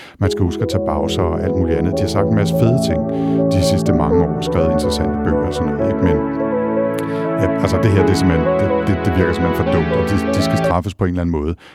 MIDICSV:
0, 0, Header, 1, 4, 480
1, 0, Start_track
1, 0, Tempo, 483871
1, 225, Time_signature, 4, 2, 24, 8
1, 10624, End_track
2, 0, Start_track
2, 0, Title_t, "Analog synth lead"
2, 0, Program_c, 0, 81
2, 227, Note_on_c, 0, 68, 97
2, 325, Note_off_c, 0, 68, 0
2, 587, Note_on_c, 0, 71, 80
2, 685, Note_off_c, 0, 71, 0
2, 708, Note_on_c, 0, 73, 87
2, 906, Note_off_c, 0, 73, 0
2, 949, Note_on_c, 0, 71, 76
2, 1047, Note_off_c, 0, 71, 0
2, 1428, Note_on_c, 0, 71, 69
2, 1626, Note_off_c, 0, 71, 0
2, 1667, Note_on_c, 0, 71, 72
2, 1766, Note_off_c, 0, 71, 0
2, 1907, Note_on_c, 0, 73, 74
2, 2006, Note_off_c, 0, 73, 0
2, 2150, Note_on_c, 0, 71, 96
2, 2247, Note_off_c, 0, 71, 0
2, 2507, Note_on_c, 0, 73, 79
2, 2606, Note_off_c, 0, 73, 0
2, 2629, Note_on_c, 0, 76, 78
2, 2826, Note_off_c, 0, 76, 0
2, 2869, Note_on_c, 0, 73, 79
2, 2967, Note_off_c, 0, 73, 0
2, 3349, Note_on_c, 0, 73, 79
2, 3546, Note_off_c, 0, 73, 0
2, 3585, Note_on_c, 0, 73, 75
2, 3684, Note_off_c, 0, 73, 0
2, 3826, Note_on_c, 0, 74, 77
2, 3925, Note_off_c, 0, 74, 0
2, 4065, Note_on_c, 0, 69, 100
2, 4165, Note_off_c, 0, 69, 0
2, 4425, Note_on_c, 0, 71, 78
2, 4524, Note_off_c, 0, 71, 0
2, 4547, Note_on_c, 0, 73, 89
2, 4745, Note_off_c, 0, 73, 0
2, 4787, Note_on_c, 0, 71, 74
2, 4886, Note_off_c, 0, 71, 0
2, 5267, Note_on_c, 0, 71, 71
2, 5465, Note_off_c, 0, 71, 0
2, 5506, Note_on_c, 0, 71, 75
2, 5605, Note_off_c, 0, 71, 0
2, 5744, Note_on_c, 0, 73, 75
2, 5844, Note_off_c, 0, 73, 0
2, 5985, Note_on_c, 0, 69, 92
2, 6084, Note_off_c, 0, 69, 0
2, 6345, Note_on_c, 0, 73, 80
2, 6444, Note_off_c, 0, 73, 0
2, 6464, Note_on_c, 0, 71, 78
2, 6664, Note_off_c, 0, 71, 0
2, 6704, Note_on_c, 0, 73, 75
2, 6804, Note_off_c, 0, 73, 0
2, 7187, Note_on_c, 0, 76, 79
2, 7385, Note_off_c, 0, 76, 0
2, 7425, Note_on_c, 0, 76, 77
2, 7524, Note_off_c, 0, 76, 0
2, 7663, Note_on_c, 0, 73, 78
2, 7763, Note_off_c, 0, 73, 0
2, 7905, Note_on_c, 0, 68, 98
2, 8004, Note_off_c, 0, 68, 0
2, 8261, Note_on_c, 0, 71, 80
2, 8362, Note_off_c, 0, 71, 0
2, 8385, Note_on_c, 0, 73, 87
2, 8584, Note_off_c, 0, 73, 0
2, 8622, Note_on_c, 0, 71, 78
2, 8723, Note_off_c, 0, 71, 0
2, 9104, Note_on_c, 0, 71, 71
2, 9304, Note_off_c, 0, 71, 0
2, 9343, Note_on_c, 0, 71, 75
2, 9443, Note_off_c, 0, 71, 0
2, 9581, Note_on_c, 0, 73, 77
2, 9682, Note_off_c, 0, 73, 0
2, 9824, Note_on_c, 0, 71, 94
2, 9924, Note_off_c, 0, 71, 0
2, 10185, Note_on_c, 0, 73, 82
2, 10285, Note_off_c, 0, 73, 0
2, 10304, Note_on_c, 0, 76, 79
2, 10503, Note_off_c, 0, 76, 0
2, 10546, Note_on_c, 0, 73, 79
2, 10624, Note_off_c, 0, 73, 0
2, 10624, End_track
3, 0, Start_track
3, 0, Title_t, "Analog polysynth"
3, 0, Program_c, 1, 90
3, 223, Note_on_c, 1, 56, 65
3, 228, Note_on_c, 1, 64, 61
3, 233, Note_on_c, 1, 66, 75
3, 1870, Note_off_c, 1, 56, 0
3, 1873, Note_off_c, 1, 64, 0
3, 1875, Note_off_c, 1, 66, 0
3, 1900, Note_on_c, 1, 57, 66
3, 1906, Note_on_c, 1, 61, 61
3, 1910, Note_on_c, 1, 67, 74
3, 3784, Note_off_c, 1, 57, 0
3, 3787, Note_off_c, 1, 61, 0
3, 3789, Note_off_c, 1, 67, 0
3, 3821, Note_on_c, 1, 57, 65
3, 3827, Note_on_c, 1, 62, 60
3, 3831, Note_on_c, 1, 66, 75
3, 5704, Note_off_c, 1, 57, 0
3, 5707, Note_off_c, 1, 62, 0
3, 5710, Note_off_c, 1, 66, 0
3, 5740, Note_on_c, 1, 57, 66
3, 5745, Note_on_c, 1, 61, 62
3, 5749, Note_on_c, 1, 64, 73
3, 7862, Note_off_c, 1, 57, 0
3, 7865, Note_off_c, 1, 61, 0
3, 7867, Note_off_c, 1, 64, 0
3, 7903, Note_on_c, 1, 56, 66
3, 7907, Note_on_c, 1, 64, 63
3, 7911, Note_on_c, 1, 66, 77
3, 9550, Note_off_c, 1, 56, 0
3, 9552, Note_off_c, 1, 64, 0
3, 9554, Note_off_c, 1, 66, 0
3, 9581, Note_on_c, 1, 57, 70
3, 9586, Note_on_c, 1, 61, 59
3, 9590, Note_on_c, 1, 67, 76
3, 10624, Note_off_c, 1, 57, 0
3, 10624, Note_off_c, 1, 61, 0
3, 10624, Note_off_c, 1, 67, 0
3, 10624, End_track
4, 0, Start_track
4, 0, Title_t, "Ambient pad"
4, 0, Program_c, 2, 92
4, 221, Note_on_c, 2, 40, 77
4, 221, Note_on_c, 2, 52, 69
4, 221, Note_on_c, 2, 66, 70
4, 224, Note_on_c, 2, 68, 88
4, 1886, Note_off_c, 2, 40, 0
4, 1886, Note_off_c, 2, 66, 0
4, 1887, Note_off_c, 2, 68, 0
4, 1906, Note_on_c, 2, 45, 79
4, 1906, Note_on_c, 2, 61, 71
4, 1906, Note_on_c, 2, 67, 86
4, 3787, Note_off_c, 2, 52, 0
4, 3806, Note_off_c, 2, 45, 0
4, 3806, Note_off_c, 2, 61, 0
4, 3806, Note_off_c, 2, 67, 0
4, 3828, Note_on_c, 2, 38, 80
4, 3828, Note_on_c, 2, 66, 71
4, 3828, Note_on_c, 2, 69, 91
4, 3829, Note_on_c, 2, 50, 70
4, 5727, Note_off_c, 2, 38, 0
4, 5727, Note_off_c, 2, 66, 0
4, 5728, Note_off_c, 2, 50, 0
4, 5745, Note_on_c, 2, 61, 72
4, 5746, Note_on_c, 2, 45, 78
4, 5747, Note_on_c, 2, 52, 73
4, 7867, Note_off_c, 2, 69, 0
4, 7883, Note_off_c, 2, 61, 0
4, 7884, Note_off_c, 2, 45, 0
4, 7899, Note_on_c, 2, 66, 72
4, 7900, Note_on_c, 2, 40, 80
4, 7900, Note_on_c, 2, 68, 82
4, 9565, Note_off_c, 2, 66, 0
4, 9566, Note_off_c, 2, 40, 0
4, 9566, Note_off_c, 2, 68, 0
4, 9585, Note_on_c, 2, 45, 82
4, 9585, Note_on_c, 2, 61, 72
4, 9586, Note_on_c, 2, 67, 89
4, 10624, Note_off_c, 2, 45, 0
4, 10624, Note_off_c, 2, 52, 0
4, 10624, Note_off_c, 2, 61, 0
4, 10624, Note_off_c, 2, 67, 0
4, 10624, End_track
0, 0, End_of_file